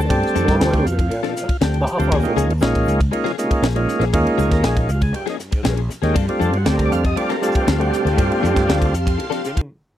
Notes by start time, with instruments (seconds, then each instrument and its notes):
Already playing: tonewheel organ A4
0.00 clean electric guitar C4 D4 A4
0.09 fretless electric bass G2, tonewheel organ G3 A3 C4 D4 G4, kick, ride
0.23 muted clean electric guitar stroke, ride
0.35 fretless electric bass F2, clean electric guitar F3 C4 D4 A4, hi-hat pedal
0.48 fretless electric bass G2, muted clean electric guitar stroke, kick, snare, ride
0.61 fretless electric bass D2, clean electric guitar F3 C4 D4 A4, tonewheel organ G4, snare, ride
0.73 muted clean electric guitar stroke, kick, ride
0.85 fretless electric bass F2, tonewheel organ F4, hi-hat pedal
0.99 muted clean electric guitar stroke, kick, ride
1.10 muted clean electric guitar stroke, ride
1.23 clean electric guitar F3 C4 D4 A4, snare, ride
1.36 muted clean electric guitar stroke, snare, hi-hat pedal
1.48 muted clean electric guitar stroke, kick, ride
1.61 fretless electric bass D2, clean electric guitar F3 C4 D4 A4, tonewheel organ G4, snare, ride
1.74 ride
1.87 muted clean electric guitar stroke, muted fretless electric bass stroke, hi-hat pedal
1.98 fretless electric bass D2, tonewheel organ G3 A3 C4 D4 F4, clean electric guitar C4 D4 A4, ride
2.12 fretless electric bass D#2, clean electric guitar F3 A#3 C#4 G#4, kick, ride
2.23 tonewheel organ G#3 A#3 C#4 D#4 F4, muted clean electric guitar stroke, ride
2.36 fretless electric bass C#2, clean electric guitar F3 A#3 C#4 G#4, hi-hat pedal
2.49 fretless electric bass D#2, muted clean electric guitar stroke, ride
2.61 fretless electric bass A#1, clean electric guitar F3 A#3 C#4 G#4, tonewheel organ G#3 A#3 C#4 D#4 F4, snare, ride
2.75 muted clean electric guitar stroke, kick, ride
2.87 fretless electric bass C#2, hi-hat pedal
2.99 muted clean electric guitar stroke, kick, ride
3.11 tonewheel organ G#3 A#3 C#4 D#4 F4, muted clean electric guitar stroke, ride
3.24 clean electric guitar F3 A#3 C#4 G#4, snare, ride
3.38 tonewheel organ G#3 A#3 C#4 D#4 F4, snare, hi-hat pedal
3.50 muted clean electric guitar stroke, kick, ride
3.62 fretless electric bass A#1, clean electric guitar F3 A#3 C#4 G#4, snare, ride
3.75 tonewheel organ G#3 A#3 C#4 D#4 F4, ride
3.88 muted fretless electric bass stroke, muted clean electric guitar stroke, snare, hi-hat pedal
4.00 fretless electric bass A#1, clean electric guitar A#3 C#4 G#4, snare, ride
4.13 fretless electric bass D#2, tonewheel organ G#3 A#3 C#4 D#4 F4, kick, ride
4.26 muted clean electric guitar stroke, ride
4.37 fretless electric bass C#2, clean electric guitar F3 A#3 C#4 G#4, hi-hat pedal
4.50 fretless electric bass D#2, tonewheel organ A#4, muted clean electric guitar stroke, kick, snare, ride
4.63 fretless electric bass A#1, clean electric guitar F3 A#3 C#4 G#4, tonewheel organ G#4, snare, ride
4.75 tonewheel organ C#4, muted clean electric guitar stroke, kick, ride
4.89 fretless electric bass C#2, tonewheel organ F4, hi-hat pedal
5.01 tonewheel organ G#4, muted clean electric guitar stroke, kick, ride
5.13 tonewheel organ G4, muted clean electric guitar stroke, ride
5.26 clean electric guitar F3 A#3 C#4 G#4, tonewheel organ D#4, snare, ride
5.39 muted clean electric guitar stroke, snare, hi-hat pedal
5.51 muted clean electric guitar stroke, kick, ride
5.63 fretless electric bass A#1, clean electric guitar F3 A#3 C#4 G#4, snare, ride
5.77 ride
5.89 muted clean electric guitar stroke, muted fretless electric bass stroke, snare, hi-hat pedal
6.02 fretless electric bass D#2, tonewheel organ G#3 A#3 C#4 D#4 G4, clean electric guitar A#3 C#4 G#4, snare, ride
6.14 fretless electric bass G2, clean electric guitar F3 C4 D4 A4, string machine G4 F5 A5 C6, kick, ride
6.27 tonewheel organ G3 A3 C4 D4 F4, muted clean electric guitar stroke, ride
6.39 fretless electric bass F2, clean electric guitar F3 C4 D4 A4, tonewheel organ A4, hi-hat pedal
6.52 fretless electric bass G2, tonewheel organ F#4, muted clean electric guitar stroke, ride
6.65 fretless electric bass D2, clean electric guitar F3 C4 D4 A4, tonewheel organ G3 A3 C4 D4 G4, snare, ride
6.69 tonewheel organ G4
6.77 tonewheel organ A#4, muted clean electric guitar stroke, kick, ride
6.86 tonewheel organ D5
6.92 fretless electric bass F2, tonewheel organ F5, hi-hat pedal
7.04 tonewheel organ D#5, muted clean electric guitar stroke, kick, ride
7.16 tonewheel organ G3 A3 C4 D4 F4 D5, muted clean electric guitar stroke, ride
7.29 clean electric guitar F3 C4 D4 A4, tonewheel organ A#4, snare, ride
7.42 tonewheel organ G3 A3 C4 D4 F4 A4, muted clean electric guitar stroke, snare, hi-hat pedal
7.55 tonewheel organ G4, muted clean electric guitar stroke, kick, ride
7.66 fretless electric bass D2, clean electric guitar F3 C4 D4 A4, tonewheel organ F4, snare, ride
7.79 tonewheel organ G3 A3 C4 D4 F#4 G4, ride
7.92 tonewheel organ G4, muted clean electric guitar stroke, snare, hi-hat pedal
8.05 fretless electric bass D2, clean electric guitar C4 D4 A4, tonewheel organ G4, snare, ride
8.16 fretless electric bass G2, tonewheel organ G3 A3 C4 D4 F4, kick, ride
8.31 muted clean electric guitar stroke, ride
8.42 fretless electric bass F2, clean electric guitar F3 C4 D4 A4, hi-hat pedal
8.55 fretless electric bass G2, muted clean electric guitar stroke, kick, snare, ride
8.67 fretless electric bass D2, clean electric guitar F3 C4 D4 A4, snare, ride
8.80 muted clean electric guitar stroke, kick, ride
8.93 fretless electric bass F2, hi-hat pedal
9.06 muted clean electric guitar stroke, kick, ride
9.18 muted clean electric guitar stroke, ride
9.30 clean electric guitar F3 C4 D4 A4, snare, ride
9.43 muted clean electric guitar stroke, snare, hi-hat pedal
9.56 muted clean electric guitar stroke, kick, ride